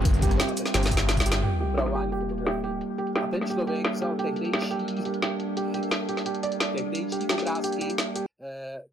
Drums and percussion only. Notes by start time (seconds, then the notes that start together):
0.05 kick, closed hi-hat
0.14 shaker
0.22 kick, closed hi-hat, shaker
0.31 cross-stick, closed hi-hat
0.40 snare, closed hi-hat
0.48 shaker
0.57 closed hi-hat, shaker
0.66 cross-stick, snare, closed hi-hat
0.74 snare, closed hi-hat
0.83 snare, closed hi-hat, shaker
0.91 kick, closed hi-hat, shaker
0.97 snare, closed hi-hat
1.09 snare, closed hi-hat
1.17 kick, snare, shaker
1.26 closed hi-hat, shaker
1.32 snare
1.43 closed hi-hat
1.60 closed hi-hat
1.69 closed hi-hat
1.78 snare, closed hi-hat
1.86 snare
1.95 closed hi-hat
2.04 closed hi-hat
2.12 closed hi-hat
2.21 closed hi-hat
2.29 closed hi-hat
2.38 closed hi-hat
2.47 snare, closed hi-hat
2.64 closed hi-hat
2.81 closed hi-hat
2.98 closed hi-hat
3.07 closed hi-hat
3.16 snare, closed hi-hat
3.33 closed hi-hat
3.41 snare, closed hi-hat
3.50 closed hi-hat
3.59 closed hi-hat
3.67 closed hi-hat
3.76 closed hi-hat
3.85 snare, closed hi-hat
4.02 closed hi-hat
4.19 closed hi-hat
4.36 closed hi-hat
4.45 closed hi-hat
4.53 snare, closed hi-hat
4.62 snare
4.71 closed hi-hat
4.79 closed hi-hat
4.88 closed hi-hat
4.97 closed hi-hat
5.05 closed hi-hat
5.14 closed hi-hat
5.22 snare, closed hi-hat
5.40 closed hi-hat
5.57 closed hi-hat
5.74 closed hi-hat
5.83 closed hi-hat
5.91 snare, closed hi-hat
6.09 closed hi-hat
6.17 snare, closed hi-hat
6.26 closed hi-hat
6.35 closed hi-hat
6.43 closed hi-hat
6.52 closed hi-hat
6.60 snare, closed hi-hat
6.78 closed hi-hat
6.95 closed hi-hat
7.12 closed hi-hat
7.21 closed hi-hat
7.29 snare, closed hi-hat
7.38 snare
7.47 closed hi-hat
7.55 closed hi-hat
7.64 closed hi-hat
7.72 closed hi-hat
7.81 closed hi-hat
7.90 closed hi-hat
7.98 snare, closed hi-hat
8.16 closed hi-hat